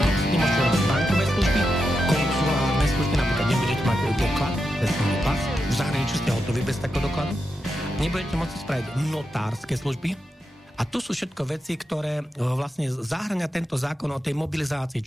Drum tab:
HH |o-o-o-o-o-o-o-o-|o-o-o-o-o-o-o-o-|o-o-o-o-o-o-o-o-|o-o-o-o-o-o-o-o-|
SD |----o-------o---|----o-------o---|----o-------o---|----o-------o---|
BD |o-------o-------|o-o-----o-----o-|o-------o-----o-|o-------o-----o-|

HH |----------------|
SD |oo-oo-oo-oo-oooo|
BD |--------o-------|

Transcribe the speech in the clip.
si nemôžete urobiť bankové služby, konzulárne služby, napríklad nebudete mať doklad, cestovný pas, v zahraničí ste hotoví bez takého dokladu, nebudete môcť spraviť notárske služby, a to sú všetko veci, ktoré e, vlastne zahrania tento zákon o tej mobilizácii.